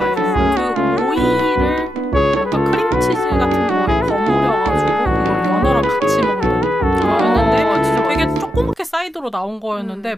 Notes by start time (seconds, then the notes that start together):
Already playing: F#4 B4
0.09 davul high
0.16 F#3 D4 F#4 A4, davul high
0.33 F#2 A3 C#4 G#4, davul low
0.46 davul high
0.57 D4 F#4, davul high
0.67 davul high
0.75 C#2 A3 C#4 F4, davul high
0.87 davul high
0.97 F#4 A4, davul high
1.08 davul high
1.15 B1 B3 D4 B4, davul high, davul low
1.19 F#4
1.28 davul high
1.39 davul high
1.47 davul high
1.56 F#2 B3 D4, davul low
1.69 davul high
1.78 davul high
1.86 davul high
1.95 B3 D4, davul high
2.04 davul high
2.12 C#2 C#5, davul low
2.16 G#4
2.24 davul high
2.34 A4 C#5, davul high
2.43 G#4 B4, davul high
2.52 C#2 F4 A4, davul high
2.73 davul high
2.82 davul high
2.91 B1 B4, davul high, davul low
2.95 F#4
3.12 A4, davul high
3.17 F#4
3.23 davul high
3.30 F#2 D4 G#4, davul low
3.43 davul high
3.51 davul high
3.61 davul high
3.69 F#3 D4 F#4, davul high
3.79 davul high
3.87 A1 E4 G#4, davul low
3.98 B4, davul high
4.04 G#4
4.08 F#4 A4, davul high
4.18 davul high
4.26 C#2 E4 G#4, davul high
4.48 F#4 A4
4.57 davul high
4.66 D2 D4 G#4, davul high, davul low
4.88 davul high
4.97 davul high
5.06 A1 D4 F#4, davul low
5.16 davul high
5.26 davul high
5.35 davul high
5.45 F#3 D4, davul high
5.54 davul high
5.62 C#2 G#4 C#5, davul low
5.74 davul high
5.83 G#4 B4, davul high
5.92 davul high
6.01 G#1 G#4 C#5, davul high
6.23 G#4 B4, davul high
6.33 G#4 B4, davul high
6.40 B1 F#4 A4, davul high, davul low
6.63 G#4 B4, davul high
6.72 davul high
6.81 F#2 F#4 A4, davul low
6.93 davul high
7.00 F4, davul high
7.04 G#4
7.11 davul high
7.18 F#3 D4 F#4, davul high
7.28 davul high
7.34 A1 E4 A4, davul low
7.47 davul high
7.58 davul high
7.67 davul high
7.75 C#2, davul high
7.87 davul high
7.97 davul high
8.07 davul high
8.15 D2, davul high, davul low
8.26 davul high
8.36 davul high
8.45 davul high
8.54 A1, davul low
8.65 davul high